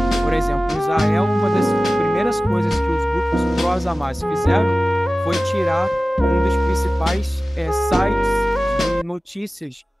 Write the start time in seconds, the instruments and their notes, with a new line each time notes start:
Already playing: upright bass F1, upright piano F3 G#3 A#3 C4 C#4 F4, trumpet F4
0.11 snare, hi-hat pedal
0.69 muted upright bass stroke, snare
0.75 trumpet G4
0.97 upright bass G#1, brush sweep, snare
1.01 trumpet G#4
1.53 upright piano F#3 B3
1.60 upright piano C#4 A#4
1.84 snare, hi-hat pedal
2.44 upright bass G#2, trumpet A#4
2.71 upright bass C#2, brush sweep, snare
3.32 upright piano F3 B3 D#4 A#4
3.58 snare, hi-hat pedal
4.18 upright bass F2
4.22 trumpet G#4
4.44 upright bass F#2, upright piano F#3 C#4 F4, trumpet A#4, brush sweep
4.49 upright piano A#4
5.07 trumpet C#5
5.32 trumpet C5, snare, hi-hat pedal
5.91 muted upright bass stroke
6.18 upright bass C#2, upright piano F4, trumpet A#4, brush sweep
6.24 upright piano C5
7.06 snare, hi-hat pedal
7.68 trumpet G#4
7.91 upright bass G1, upright piano G3 C#4 F4, trumpet A#4, brush sweep, snare
7.97 upright piano A#4
8.56 trumpet C#5
8.79 snare, hi-hat pedal
8.84 trumpet C5